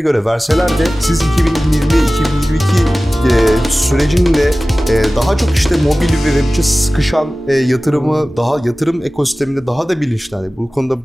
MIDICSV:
0, 0, Header, 1, 5, 480
1, 0, Start_track
1, 0, Tempo, 348837
1, 698, Time_signature, 4, 2, 24, 8
1, 14978, End_track
2, 0, Start_track
2, 0, Title_t, "Tenor saxophone"
2, 0, Program_c, 0, 66
2, 699, Note_on_c, 0, 69, 108
2, 806, Note_off_c, 0, 69, 0
2, 937, Note_on_c, 0, 67, 93
2, 1045, Note_off_c, 0, 67, 0
2, 1179, Note_on_c, 0, 70, 114
2, 1286, Note_off_c, 0, 70, 0
2, 1416, Note_on_c, 0, 69, 94
2, 1525, Note_off_c, 0, 69, 0
2, 1658, Note_on_c, 0, 67, 104
2, 2327, Note_off_c, 0, 67, 0
2, 2619, Note_on_c, 0, 70, 114
2, 2858, Note_on_c, 0, 69, 109
2, 2878, Note_off_c, 0, 70, 0
2, 3337, Note_off_c, 0, 69, 0
2, 3576, Note_on_c, 0, 67, 102
2, 4023, Note_off_c, 0, 67, 0
2, 4297, Note_on_c, 0, 65, 96
2, 5202, Note_off_c, 0, 65, 0
2, 14978, End_track
3, 0, Start_track
3, 0, Title_t, "Tine electric piano"
3, 0, Program_c, 1, 4
3, 674, Note_on_c, 1, 58, 97
3, 689, Note_on_c, 1, 62, 92
3, 703, Note_on_c, 1, 65, 88
3, 717, Note_on_c, 1, 69, 109
3, 936, Control_c, 1, 64, 127
3, 2098, Note_off_c, 1, 58, 0
3, 2105, Note_off_c, 1, 62, 0
3, 2112, Note_off_c, 1, 65, 0
3, 2119, Note_off_c, 1, 69, 0
3, 2126, Note_on_c, 1, 58, 79
3, 2133, Note_on_c, 1, 62, 74
3, 2140, Note_on_c, 1, 65, 72
3, 2147, Note_on_c, 1, 69, 86
3, 2581, Note_off_c, 1, 58, 0
3, 2587, Note_off_c, 1, 62, 0
3, 2591, Note_off_c, 1, 65, 0
3, 2594, Note_off_c, 1, 69, 0
3, 2597, Note_on_c, 1, 58, 73
3, 2611, Note_on_c, 1, 62, 68
3, 2624, Note_on_c, 1, 65, 67
3, 2637, Note_on_c, 1, 69, 81
3, 3779, Note_off_c, 1, 58, 0
3, 3786, Note_off_c, 1, 62, 0
3, 3793, Note_off_c, 1, 65, 0
3, 3799, Note_off_c, 1, 69, 0
3, 3806, Note_on_c, 1, 58, 93
3, 3812, Note_on_c, 1, 62, 85
3, 3819, Note_on_c, 1, 65, 85
3, 3827, Note_on_c, 1, 70, 102
3, 3905, Note_off_c, 1, 58, 0
3, 3908, Note_off_c, 1, 62, 0
3, 3911, Note_off_c, 1, 65, 0
3, 3915, Note_off_c, 1, 70, 0
3, 3920, Note_on_c, 1, 58, 94
3, 3934, Note_on_c, 1, 62, 83
3, 3948, Note_on_c, 1, 65, 84
3, 3962, Note_on_c, 1, 67, 101
3, 4499, Note_off_c, 1, 58, 0
3, 4506, Note_off_c, 1, 62, 0
3, 4513, Note_off_c, 1, 65, 0
3, 4517, Note_on_c, 1, 60, 101
3, 4520, Note_off_c, 1, 67, 0
3, 4531, Note_on_c, 1, 76, 92
3, 4544, Note_on_c, 1, 65, 93
3, 4558, Control_c, 1, 64, 0
3, 4558, Note_on_c, 1, 69, 109
3, 4767, Control_c, 1, 64, 127
3, 5939, Note_off_c, 1, 60, 0
3, 5946, Note_off_c, 1, 76, 0
3, 5953, Note_off_c, 1, 65, 0
3, 5960, Note_off_c, 1, 69, 0
3, 5967, Note_on_c, 1, 60, 80
3, 5973, Note_on_c, 1, 64, 73
3, 5980, Note_on_c, 1, 65, 75
3, 5988, Note_on_c, 1, 69, 88
3, 6418, Note_off_c, 1, 60, 0
3, 6427, Note_off_c, 1, 64, 0
3, 6431, Note_off_c, 1, 65, 0
3, 6434, Note_off_c, 1, 69, 0
3, 6434, Note_on_c, 1, 60, 74
3, 6448, Note_on_c, 1, 64, 68
3, 6463, Note_on_c, 1, 65, 70
3, 6476, Note_on_c, 1, 69, 83
3, 7618, Note_off_c, 1, 60, 0
3, 7625, Note_off_c, 1, 64, 0
3, 7632, Note_off_c, 1, 65, 0
3, 7639, Note_off_c, 1, 69, 0
3, 8126, Note_on_c, 1, 60, 93
3, 8132, Note_on_c, 1, 64, 85
3, 8140, Note_on_c, 1, 65, 84
3, 8146, Note_on_c, 1, 71, 104
3, 8343, Note_off_c, 1, 60, 0
3, 8347, Note_off_c, 1, 64, 0
3, 8347, Note_on_c, 1, 58, 89
3, 8351, Note_off_c, 1, 65, 0
3, 8353, Note_off_c, 1, 71, 0
3, 8366, Note_on_c, 1, 62, 82
3, 8387, Note_on_c, 1, 65, 80
3, 8397, Control_c, 1, 64, 0
3, 8408, Note_on_c, 1, 69, 95
3, 8651, Control_c, 1, 64, 127
3, 14211, Note_off_c, 1, 58, 0
3, 14221, Note_off_c, 1, 62, 0
3, 14231, Note_off_c, 1, 65, 0
3, 14241, Note_off_c, 1, 69, 0
3, 14978, End_track
4, 0, Start_track
4, 0, Title_t, "Sub bass"
4, 0, Program_c, 2, 38
4, 698, Note_on_c, 2, 31, 100
4, 1399, Note_off_c, 2, 31, 0
4, 1415, Note_on_c, 2, 29, 82
4, 1633, Note_off_c, 2, 29, 0
4, 1656, Note_on_c, 2, 34, 91
4, 2017, Note_on_c, 2, 31, 89
4, 2037, Note_off_c, 2, 34, 0
4, 3317, Note_off_c, 2, 31, 0
4, 3337, Note_on_c, 2, 29, 78
4, 3554, Note_off_c, 2, 29, 0
4, 3575, Note_on_c, 2, 43, 92
4, 4278, Note_off_c, 2, 43, 0
4, 4295, Note_on_c, 2, 36, 82
4, 4513, Note_off_c, 2, 36, 0
4, 4538, Note_on_c, 2, 26, 107
4, 5239, Note_off_c, 2, 26, 0
4, 5257, Note_on_c, 2, 36, 81
4, 5474, Note_off_c, 2, 36, 0
4, 5499, Note_on_c, 2, 29, 91
4, 5861, Note_on_c, 2, 26, 86
4, 5882, Note_off_c, 2, 29, 0
4, 7159, Note_off_c, 2, 26, 0
4, 7179, Note_on_c, 2, 36, 77
4, 7395, Note_off_c, 2, 36, 0
4, 7419, Note_on_c, 2, 38, 96
4, 8119, Note_off_c, 2, 38, 0
4, 8138, Note_on_c, 2, 31, 87
4, 8354, Note_off_c, 2, 31, 0
4, 8378, Note_on_c, 2, 31, 103
4, 9763, Note_off_c, 2, 31, 0
4, 14978, End_track
5, 0, Start_track
5, 0, Title_t, "Drums"
5, 698, Note_on_c, 9, 36, 120
5, 698, Note_on_c, 9, 42, 84
5, 703, Note_off_c, 9, 42, 0
5, 703, Note_on_c, 9, 42, 91
5, 820, Note_on_c, 9, 40, 46
5, 836, Note_off_c, 9, 36, 0
5, 841, Note_off_c, 9, 42, 0
5, 933, Note_on_c, 9, 38, 54
5, 933, Note_on_c, 9, 42, 70
5, 938, Note_off_c, 9, 42, 0
5, 938, Note_on_c, 9, 42, 98
5, 938, Note_on_c, 9, 69, 62
5, 957, Note_off_c, 9, 40, 0
5, 1057, Note_off_c, 9, 38, 0
5, 1057, Note_on_c, 9, 38, 46
5, 1061, Note_off_c, 9, 69, 0
5, 1061, Note_on_c, 9, 69, 28
5, 1075, Note_off_c, 9, 42, 0
5, 1172, Note_on_c, 9, 42, 90
5, 1177, Note_off_c, 9, 38, 0
5, 1177, Note_off_c, 9, 42, 0
5, 1177, Note_on_c, 9, 38, 122
5, 1177, Note_on_c, 9, 42, 84
5, 1180, Note_off_c, 9, 38, 0
5, 1180, Note_on_c, 9, 38, 127
5, 1198, Note_off_c, 9, 69, 0
5, 1301, Note_off_c, 9, 38, 0
5, 1301, Note_on_c, 9, 38, 50
5, 1315, Note_off_c, 9, 42, 0
5, 1413, Note_on_c, 9, 42, 67
5, 1418, Note_on_c, 9, 46, 77
5, 1418, Note_on_c, 9, 69, 59
5, 1438, Note_off_c, 9, 38, 0
5, 1551, Note_off_c, 9, 42, 0
5, 1555, Note_off_c, 9, 46, 0
5, 1555, Note_off_c, 9, 69, 0
5, 1649, Note_on_c, 9, 42, 96
5, 1657, Note_off_c, 9, 42, 0
5, 1657, Note_on_c, 9, 40, 36
5, 1657, Note_on_c, 9, 42, 87
5, 1795, Note_off_c, 9, 40, 0
5, 1795, Note_off_c, 9, 42, 0
5, 1897, Note_on_c, 9, 42, 69
5, 1897, Note_on_c, 9, 69, 58
5, 1898, Note_on_c, 9, 36, 111
5, 2021, Note_on_c, 9, 40, 51
5, 2034, Note_off_c, 9, 69, 0
5, 2035, Note_off_c, 9, 36, 0
5, 2035, Note_off_c, 9, 42, 0
5, 2136, Note_on_c, 9, 38, 123
5, 2138, Note_off_c, 9, 38, 0
5, 2138, Note_on_c, 9, 38, 120
5, 2138, Note_on_c, 9, 42, 82
5, 2158, Note_off_c, 9, 40, 0
5, 2259, Note_off_c, 9, 38, 0
5, 2259, Note_on_c, 9, 38, 34
5, 2260, Note_on_c, 9, 36, 60
5, 2276, Note_off_c, 9, 42, 0
5, 2367, Note_on_c, 9, 42, 64
5, 2379, Note_on_c, 9, 46, 70
5, 2379, Note_on_c, 9, 69, 59
5, 2397, Note_off_c, 9, 38, 0
5, 2398, Note_off_c, 9, 36, 0
5, 2502, Note_off_c, 9, 69, 0
5, 2502, Note_on_c, 9, 40, 34
5, 2502, Note_on_c, 9, 69, 29
5, 2504, Note_off_c, 9, 42, 0
5, 2517, Note_off_c, 9, 46, 0
5, 2614, Note_on_c, 9, 42, 91
5, 2618, Note_on_c, 9, 36, 120
5, 2619, Note_off_c, 9, 42, 0
5, 2619, Note_on_c, 9, 42, 79
5, 2639, Note_off_c, 9, 40, 0
5, 2639, Note_off_c, 9, 69, 0
5, 2742, Note_on_c, 9, 40, 50
5, 2755, Note_off_c, 9, 36, 0
5, 2757, Note_off_c, 9, 42, 0
5, 2844, Note_on_c, 9, 42, 72
5, 2859, Note_off_c, 9, 42, 0
5, 2859, Note_on_c, 9, 42, 95
5, 2859, Note_on_c, 9, 69, 58
5, 2880, Note_off_c, 9, 40, 0
5, 2981, Note_off_c, 9, 69, 0
5, 2981, Note_on_c, 9, 69, 27
5, 2996, Note_off_c, 9, 42, 0
5, 3090, Note_on_c, 9, 42, 93
5, 3092, Note_on_c, 9, 38, 125
5, 3098, Note_off_c, 9, 38, 0
5, 3098, Note_off_c, 9, 42, 0
5, 3098, Note_on_c, 9, 38, 127
5, 3098, Note_on_c, 9, 42, 83
5, 3118, Note_off_c, 9, 69, 0
5, 3236, Note_off_c, 9, 38, 0
5, 3236, Note_off_c, 9, 42, 0
5, 3337, Note_on_c, 9, 42, 65
5, 3338, Note_on_c, 9, 46, 75
5, 3338, Note_on_c, 9, 69, 58
5, 3474, Note_off_c, 9, 42, 0
5, 3476, Note_off_c, 9, 46, 0
5, 3476, Note_off_c, 9, 69, 0
5, 3579, Note_on_c, 9, 42, 85
5, 3580, Note_off_c, 9, 42, 0
5, 3580, Note_on_c, 9, 42, 85
5, 3701, Note_on_c, 9, 40, 37
5, 3717, Note_off_c, 9, 42, 0
5, 3818, Note_on_c, 9, 36, 119
5, 3818, Note_on_c, 9, 42, 91
5, 3818, Note_on_c, 9, 69, 55
5, 3823, Note_off_c, 9, 42, 0
5, 3823, Note_on_c, 9, 42, 75
5, 3839, Note_off_c, 9, 40, 0
5, 3942, Note_on_c, 9, 40, 53
5, 3949, Note_off_c, 9, 42, 0
5, 3949, Note_on_c, 9, 42, 45
5, 3955, Note_off_c, 9, 36, 0
5, 3956, Note_off_c, 9, 69, 0
5, 4054, Note_on_c, 9, 38, 109
5, 4058, Note_off_c, 9, 38, 0
5, 4058, Note_off_c, 9, 42, 0
5, 4058, Note_on_c, 9, 38, 126
5, 4058, Note_on_c, 9, 42, 83
5, 4060, Note_on_c, 9, 46, 76
5, 4080, Note_off_c, 9, 40, 0
5, 4181, Note_on_c, 9, 36, 61
5, 4196, Note_off_c, 9, 38, 0
5, 4196, Note_off_c, 9, 42, 0
5, 4198, Note_off_c, 9, 46, 0
5, 4299, Note_on_c, 9, 46, 75
5, 4299, Note_on_c, 9, 69, 55
5, 4301, Note_on_c, 9, 42, 64
5, 4318, Note_off_c, 9, 36, 0
5, 4422, Note_off_c, 9, 69, 0
5, 4422, Note_on_c, 9, 69, 27
5, 4437, Note_off_c, 9, 46, 0
5, 4439, Note_off_c, 9, 42, 0
5, 4536, Note_on_c, 9, 42, 89
5, 4538, Note_off_c, 9, 42, 0
5, 4538, Note_on_c, 9, 36, 123
5, 4538, Note_on_c, 9, 42, 77
5, 4559, Note_off_c, 9, 69, 0
5, 4662, Note_on_c, 9, 40, 47
5, 4676, Note_off_c, 9, 36, 0
5, 4676, Note_off_c, 9, 42, 0
5, 4771, Note_on_c, 9, 60, 90
5, 4779, Note_on_c, 9, 42, 89
5, 4779, Note_on_c, 9, 69, 60
5, 4781, Note_on_c, 9, 38, 55
5, 4782, Note_off_c, 9, 42, 0
5, 4782, Note_on_c, 9, 42, 63
5, 4800, Note_off_c, 9, 40, 0
5, 4902, Note_off_c, 9, 38, 0
5, 4902, Note_on_c, 9, 38, 45
5, 4903, Note_off_c, 9, 69, 0
5, 4903, Note_on_c, 9, 69, 26
5, 4909, Note_off_c, 9, 60, 0
5, 4920, Note_off_c, 9, 42, 0
5, 5020, Note_off_c, 9, 38, 0
5, 5020, Note_on_c, 9, 38, 127
5, 5020, Note_on_c, 9, 42, 83
5, 5020, Note_on_c, 9, 60, 52
5, 5041, Note_off_c, 9, 69, 0
5, 5137, Note_off_c, 9, 38, 0
5, 5137, Note_on_c, 9, 38, 49
5, 5157, Note_off_c, 9, 60, 0
5, 5158, Note_off_c, 9, 42, 0
5, 5259, Note_on_c, 9, 46, 81
5, 5259, Note_on_c, 9, 69, 58
5, 5275, Note_off_c, 9, 38, 0
5, 5275, Note_on_c, 9, 42, 70
5, 5377, Note_on_c, 9, 60, 85
5, 5396, Note_off_c, 9, 46, 0
5, 5396, Note_off_c, 9, 69, 0
5, 5412, Note_off_c, 9, 42, 0
5, 5500, Note_on_c, 9, 40, 37
5, 5500, Note_on_c, 9, 42, 76
5, 5503, Note_off_c, 9, 42, 0
5, 5503, Note_on_c, 9, 42, 91
5, 5514, Note_off_c, 9, 60, 0
5, 5614, Note_on_c, 9, 60, 52
5, 5637, Note_off_c, 9, 40, 0
5, 5641, Note_off_c, 9, 42, 0
5, 5738, Note_on_c, 9, 36, 121
5, 5739, Note_on_c, 9, 42, 91
5, 5739, Note_on_c, 9, 69, 56
5, 5751, Note_off_c, 9, 60, 0
5, 5861, Note_on_c, 9, 40, 50
5, 5876, Note_off_c, 9, 36, 0
5, 5876, Note_off_c, 9, 42, 0
5, 5876, Note_off_c, 9, 69, 0
5, 5971, Note_on_c, 9, 38, 115
5, 5977, Note_off_c, 9, 38, 0
5, 5977, Note_on_c, 9, 38, 127
5, 5977, Note_on_c, 9, 42, 80
5, 5979, Note_on_c, 9, 60, 81
5, 5999, Note_off_c, 9, 40, 0
5, 6101, Note_off_c, 9, 38, 0
5, 6101, Note_on_c, 9, 36, 63
5, 6101, Note_on_c, 9, 38, 39
5, 6115, Note_off_c, 9, 42, 0
5, 6117, Note_off_c, 9, 60, 0
5, 6213, Note_on_c, 9, 60, 51
5, 6219, Note_on_c, 9, 46, 74
5, 6219, Note_on_c, 9, 69, 55
5, 6225, Note_on_c, 9, 42, 67
5, 6239, Note_off_c, 9, 36, 0
5, 6239, Note_off_c, 9, 38, 0
5, 6341, Note_off_c, 9, 69, 0
5, 6341, Note_on_c, 9, 40, 35
5, 6341, Note_on_c, 9, 69, 28
5, 6350, Note_off_c, 9, 60, 0
5, 6357, Note_off_c, 9, 46, 0
5, 6363, Note_off_c, 9, 42, 0
5, 6459, Note_on_c, 9, 36, 121
5, 6459, Note_on_c, 9, 42, 73
5, 6460, Note_off_c, 9, 42, 0
5, 6460, Note_on_c, 9, 42, 95
5, 6478, Note_off_c, 9, 40, 0
5, 6478, Note_off_c, 9, 69, 0
5, 6580, Note_on_c, 9, 40, 46
5, 6581, Note_on_c, 9, 60, 80
5, 6596, Note_off_c, 9, 36, 0
5, 6598, Note_off_c, 9, 42, 0
5, 6689, Note_on_c, 9, 42, 61
5, 6698, Note_off_c, 9, 42, 0
5, 6698, Note_on_c, 9, 42, 93
5, 6698, Note_on_c, 9, 69, 60
5, 6718, Note_off_c, 9, 40, 0
5, 6718, Note_off_c, 9, 60, 0
5, 6821, Note_off_c, 9, 69, 0
5, 6821, Note_on_c, 9, 69, 26
5, 6823, Note_on_c, 9, 60, 54
5, 6835, Note_off_c, 9, 42, 0
5, 6932, Note_on_c, 9, 38, 110
5, 6936, Note_off_c, 9, 38, 0
5, 6936, Note_on_c, 9, 38, 127
5, 6936, Note_on_c, 9, 42, 78
5, 6937, Note_off_c, 9, 42, 0
5, 6937, Note_on_c, 9, 42, 96
5, 6958, Note_off_c, 9, 69, 0
5, 6961, Note_off_c, 9, 60, 0
5, 7074, Note_off_c, 9, 38, 0
5, 7075, Note_off_c, 9, 42, 0
5, 7177, Note_on_c, 9, 46, 81
5, 7177, Note_on_c, 9, 60, 77
5, 7177, Note_on_c, 9, 69, 56
5, 7181, Note_on_c, 9, 42, 71
5, 7315, Note_off_c, 9, 46, 0
5, 7315, Note_off_c, 9, 60, 0
5, 7315, Note_off_c, 9, 69, 0
5, 7319, Note_off_c, 9, 42, 0
5, 7417, Note_on_c, 9, 42, 75
5, 7417, Note_on_c, 9, 60, 54
5, 7427, Note_off_c, 9, 42, 0
5, 7427, Note_on_c, 9, 42, 87
5, 7540, Note_on_c, 9, 40, 34
5, 7554, Note_off_c, 9, 60, 0
5, 7565, Note_off_c, 9, 42, 0
5, 7659, Note_on_c, 9, 36, 114
5, 7659, Note_on_c, 9, 42, 88
5, 7659, Note_on_c, 9, 69, 56
5, 7661, Note_off_c, 9, 42, 0
5, 7661, Note_on_c, 9, 42, 69
5, 7678, Note_off_c, 9, 40, 0
5, 7775, Note_on_c, 9, 60, 78
5, 7776, Note_off_c, 9, 42, 0
5, 7776, Note_on_c, 9, 42, 43
5, 7781, Note_on_c, 9, 40, 48
5, 7796, Note_off_c, 9, 36, 0
5, 7797, Note_off_c, 9, 69, 0
5, 7895, Note_on_c, 9, 38, 117
5, 7898, Note_off_c, 9, 38, 0
5, 7898, Note_off_c, 9, 42, 0
5, 7898, Note_on_c, 9, 38, 127
5, 7898, Note_on_c, 9, 42, 81
5, 7906, Note_on_c, 9, 46, 79
5, 7913, Note_off_c, 9, 60, 0
5, 7919, Note_off_c, 9, 40, 0
5, 8012, Note_on_c, 9, 60, 61
5, 8021, Note_on_c, 9, 36, 66
5, 8036, Note_off_c, 9, 38, 0
5, 8036, Note_off_c, 9, 42, 0
5, 8043, Note_off_c, 9, 46, 0
5, 8128, Note_on_c, 9, 42, 61
5, 8138, Note_on_c, 9, 46, 81
5, 8138, Note_on_c, 9, 69, 56
5, 8150, Note_off_c, 9, 60, 0
5, 8159, Note_off_c, 9, 36, 0
5, 8259, Note_on_c, 9, 38, 100
5, 8261, Note_off_c, 9, 69, 0
5, 8261, Note_on_c, 9, 69, 27
5, 8266, Note_off_c, 9, 42, 0
5, 8269, Note_off_c, 9, 46, 0
5, 8269, Note_on_c, 9, 46, 72
5, 8377, Note_on_c, 9, 49, 87
5, 8378, Note_on_c, 9, 36, 112
5, 8397, Note_off_c, 9, 38, 0
5, 8398, Note_off_c, 9, 69, 0
5, 8406, Note_off_c, 9, 46, 0
5, 8515, Note_off_c, 9, 49, 0
5, 8516, Note_off_c, 9, 36, 0
5, 14978, End_track
0, 0, End_of_file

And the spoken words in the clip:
göre verseler de siz 2020-2022 e, sürecinde e, daha çok işte mobil ve web sıkışan e, yatırımı daha yatırım ekosisteminde daha da bilinçli. Bu konuda